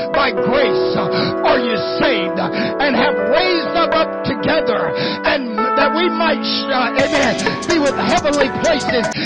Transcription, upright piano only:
0, 0, Header, 1, 2, 480
1, 0, Start_track
1, 0, Tempo, 472441
1, 1346, Time_signature, 4, 2, 24, 8
1, 9272, End_track
2, 0, Start_track
2, 0, Title_t, "Upright piano"
2, 0, Program_c, 0, 0
2, 0, Control_c, 0, 64, 127
2, 0, Note_on_c, 0, 59, 57
2, 362, Note_off_c, 0, 59, 0
2, 378, Note_on_c, 0, 59, 75
2, 620, Note_on_c, 0, 61, 57
2, 827, Note_on_c, 0, 64, 50
2, 966, Note_on_c, 0, 66, 50
2, 1359, Control_c, 0, 64, 0
2, 1542, Note_off_c, 0, 59, 0
2, 1543, Note_off_c, 0, 61, 0
2, 1561, Control_c, 0, 64, 127
2, 1565, Note_off_c, 0, 64, 0
2, 1580, Note_on_c, 0, 64, 68
2, 1836, Note_off_c, 0, 66, 0
2, 2287, Note_off_c, 0, 64, 0
2, 2302, Note_on_c, 0, 64, 56
2, 3023, Note_on_c, 0, 71, 73
2, 3238, Note_on_c, 0, 74, 48
2, 3281, Control_c, 0, 64, 0
2, 3369, Note_on_c, 0, 76, 50
2, 3442, Control_c, 0, 64, 127
2, 3464, Note_off_c, 0, 64, 0
2, 3471, Note_off_c, 0, 71, 0
2, 3509, Note_on_c, 0, 73, 58
2, 3660, Note_off_c, 0, 74, 0
2, 3707, Note_off_c, 0, 76, 0
2, 3722, Note_on_c, 0, 76, 52
2, 4465, Note_on_c, 0, 71, 52
2, 4719, Note_off_c, 0, 73, 0
2, 4880, Note_off_c, 0, 76, 0
2, 5202, Control_c, 0, 64, 0
2, 5385, Note_off_c, 0, 71, 0
2, 5397, Control_c, 0, 64, 127
2, 5666, Note_on_c, 0, 69, 72
2, 6877, Note_off_c, 0, 69, 0
2, 7106, Note_on_c, 0, 67, 58
2, 7120, Control_c, 0, 64, 0
2, 7291, Control_c, 0, 64, 127
2, 7826, Note_on_c, 0, 66, 52
2, 8034, Note_on_c, 0, 69, 54
2, 8317, Note_off_c, 0, 67, 0
2, 9020, Note_on_c, 0, 62, 67
2, 9037, Note_off_c, 0, 66, 0
2, 9038, Control_c, 0, 64, 0
2, 9195, Note_off_c, 0, 69, 0
2, 9231, Control_c, 0, 64, 127
2, 9272, Note_off_c, 0, 62, 0
2, 9272, End_track
0, 0, End_of_file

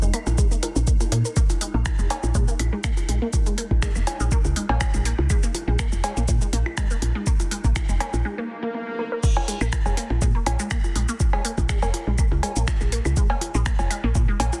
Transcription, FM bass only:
0, 0, Header, 1, 2, 480
1, 0, Start_track
1, 0, Key_signature, -5, "minor"
1, 0, Tempo, 491803
1, 1333, Time_signature, 4, 2, 24, 8
1, 14250, End_track
2, 0, Start_track
2, 0, Title_t, "FM bass"
2, 0, Program_c, 0, 39
2, 21, Note_on_c, 0, 29, 90
2, 113, Note_off_c, 0, 29, 0
2, 261, Note_on_c, 0, 34, 86
2, 353, Note_off_c, 0, 34, 0
2, 742, Note_on_c, 0, 34, 91
2, 833, Note_off_c, 0, 34, 0
2, 1093, Note_on_c, 0, 46, 80
2, 1197, Note_off_c, 0, 46, 0
2, 1701, Note_on_c, 0, 34, 100
2, 1792, Note_off_c, 0, 34, 0
2, 1941, Note_on_c, 0, 29, 91
2, 2033, Note_off_c, 0, 29, 0
2, 2181, Note_on_c, 0, 34, 87
2, 2273, Note_off_c, 0, 34, 0
2, 2293, Note_on_c, 0, 46, 92
2, 2397, Note_off_c, 0, 46, 0
2, 2535, Note_on_c, 0, 34, 85
2, 2638, Note_off_c, 0, 34, 0
2, 3014, Note_on_c, 0, 34, 77
2, 3118, Note_off_c, 0, 34, 0
2, 3621, Note_on_c, 0, 34, 100
2, 3713, Note_off_c, 0, 34, 0
2, 3862, Note_on_c, 0, 29, 89
2, 3953, Note_off_c, 0, 29, 0
2, 4103, Note_on_c, 0, 34, 86
2, 4194, Note_off_c, 0, 34, 0
2, 4343, Note_on_c, 0, 37, 101
2, 4434, Note_off_c, 0, 37, 0
2, 4582, Note_on_c, 0, 34, 96
2, 4673, Note_off_c, 0, 34, 0
2, 4822, Note_on_c, 0, 34, 81
2, 5014, Note_off_c, 0, 34, 0
2, 5062, Note_on_c, 0, 37, 98
2, 5153, Note_off_c, 0, 37, 0
2, 5542, Note_on_c, 0, 34, 97
2, 5633, Note_off_c, 0, 34, 0
2, 5781, Note_on_c, 0, 29, 89
2, 5872, Note_off_c, 0, 29, 0
2, 6022, Note_on_c, 0, 34, 86
2, 6113, Note_off_c, 0, 34, 0
2, 6134, Note_on_c, 0, 46, 94
2, 6238, Note_off_c, 0, 46, 0
2, 6374, Note_on_c, 0, 34, 84
2, 6478, Note_off_c, 0, 34, 0
2, 6854, Note_on_c, 0, 34, 81
2, 6957, Note_off_c, 0, 34, 0
2, 7461, Note_on_c, 0, 34, 97
2, 7552, Note_off_c, 0, 34, 0
2, 7701, Note_on_c, 0, 29, 86
2, 7793, Note_off_c, 0, 29, 0
2, 7941, Note_on_c, 0, 34, 86
2, 8032, Note_off_c, 0, 34, 0
2, 9380, Note_on_c, 0, 34, 101
2, 9472, Note_off_c, 0, 34, 0
2, 9621, Note_on_c, 0, 29, 90
2, 9712, Note_off_c, 0, 29, 0
2, 9861, Note_on_c, 0, 34, 86
2, 9953, Note_off_c, 0, 34, 0
2, 9973, Note_on_c, 0, 46, 92
2, 10077, Note_off_c, 0, 46, 0
2, 10214, Note_on_c, 0, 34, 83
2, 10317, Note_off_c, 0, 34, 0
2, 10694, Note_on_c, 0, 34, 76
2, 10797, Note_off_c, 0, 34, 0
2, 11301, Note_on_c, 0, 34, 99
2, 11392, Note_off_c, 0, 34, 0
2, 11542, Note_on_c, 0, 29, 89
2, 11633, Note_off_c, 0, 29, 0
2, 11782, Note_on_c, 0, 34, 90
2, 11873, Note_off_c, 0, 34, 0
2, 12022, Note_on_c, 0, 37, 96
2, 12113, Note_off_c, 0, 37, 0
2, 12263, Note_on_c, 0, 34, 94
2, 12353, Note_off_c, 0, 34, 0
2, 12501, Note_on_c, 0, 34, 79
2, 12694, Note_off_c, 0, 34, 0
2, 12742, Note_on_c, 0, 37, 100
2, 12833, Note_off_c, 0, 37, 0
2, 13223, Note_on_c, 0, 34, 104
2, 13313, Note_off_c, 0, 34, 0
2, 13461, Note_on_c, 0, 29, 87
2, 13553, Note_off_c, 0, 29, 0
2, 13702, Note_on_c, 0, 34, 88
2, 13793, Note_off_c, 0, 34, 0
2, 13813, Note_on_c, 0, 46, 93
2, 13917, Note_off_c, 0, 46, 0
2, 14053, Note_on_c, 0, 34, 89
2, 14157, Note_off_c, 0, 34, 0
2, 14250, End_track
0, 0, End_of_file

